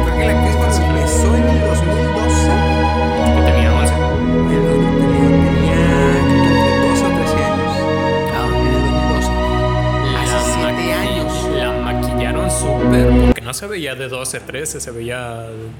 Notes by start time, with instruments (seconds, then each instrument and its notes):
Already playing: violin section D#4 B4 G#5
0.08 double bass section D#2, cello section D#2, violin section D#4 B4 F#5, viola section B4
0.60 violin section D#4 B4
0.83 violin section E5
1.10 double bass section D#2, cello section D#2, viola section A#4, violin section D#5
1.64 violin section D#4 B4, viola section B4
2.17 double bass section D#2, cello section D#2, violin section G#5
2.68 violin section D#4 B4
3.17 cello section D#2, double bass section D#2, viola section C#5, violin section F#5
3.67 violin section D#4 B4, viola section B4
4.15 double bass section E1, cello section E2, viola section G#4, violin section B4
4.66 violin section C#4 G#4
5.11 double bass section E1, cello section E2, viola section A#4, violin section C#5
5.65 violin section C#4 G#4, viola section B4
6.16 double bass section F1, cello section F2, violin section C#4 B4 A#5, viola section C#5
6.69 violin section C#4 B4
6.94 violin section G#5
7.21 double bass section F#1, cello section F#2, violin section D#4 A#4, viola section D#5
7.74 violin section D#4 A#4 A#5, viola section C#5
8.29 double bass section B1, cello section B2, violin section D#4 F#4 A#5, viola section D#5
8.87 violin section D#4 F#4
9.40 double bass section B1, cello section B2, violin section B5
10.01 violin section D#4 F#4
10.54 double bass section B1, cello section B2
11.12 violin section D#4 F#4
11.68 double bass section B1, cello section B2
12.27 violin section D#4 F#4
12.77 double bass section B1, cello section B2, violin section B3 B4, viola section D#4 F#4
13.28 viola section D#4 F#4